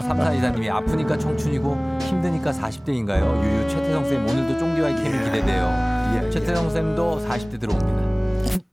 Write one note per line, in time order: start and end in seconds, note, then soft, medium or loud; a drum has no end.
0.00 0.86 F#3 soft
0.00 0.57 B3 medium
0.00 0.86 B3 soft
0.00 0.86 D4 soft
0.00 0.86 E4 soft
0.00 0.86 F#4 soft
0.09 0.45 F#2 soft
0.48 0.83 E2 medium
0.55 1.69 A3 medium
0.84 3.11 D#2 medium
0.84 3.15 A#2 soft
0.84 3.16 C#3 soft
0.84 3.15 G3 soft
0.84 3.15 D#4 soft
0.84 3.15 A4 medium
0.84 brush sweep soft
1.68 2.80 C4 medium
2.00 brush sweep soft
2.00 snare soft
2.00 hi-hat pedal soft
3.13 5.38 D2 medium
3.13 7.71 E3 soft
3.13 7.65 F#3 soft
3.13 7.71 C#4 soft
3.13 7.72 E4 soft
3.13 brush sweep soft
3.18 7.72 G#4 soft
3.22 4.36 C#4 medium
4.27 brush sweep soft
4.27 snare soft
4.27 hi-hat pedal soft
4.34 5.08 E4 medium
5.12 5.49 C#4 medium
5.41 7.66 A1 medium
5.41 7.70 B3 soft
5.41 7.71 D4 soft
5.41 brush sweep soft
5.46 6.21 B3 medium
5.46 7.72 F#4 soft
6.22 6.62 A3 medium
6.55 brush sweep soft
6.55 snare soft
6.55 hi-hat pedal soft
6.60 7.55 G#3 medium
7.30 snare soft
7.66 8.55 F#3 soft
7.66 brush sweep soft
7.66 snare soft
7.71 8.55 G#1 medium
7.71 8.55 F#3 medium
7.71 8.55 B3 soft
7.71 8.55 D4 soft
7.77 8.55 G#4 soft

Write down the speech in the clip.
3424님이 아프니까 청춘이고 힘드니까 40대인가요? 유유 최태성 쌤 오늘도 쫑디와의 케미 예. 기대돼요. 예, 최태성 쌤도 40대 들어옵니다.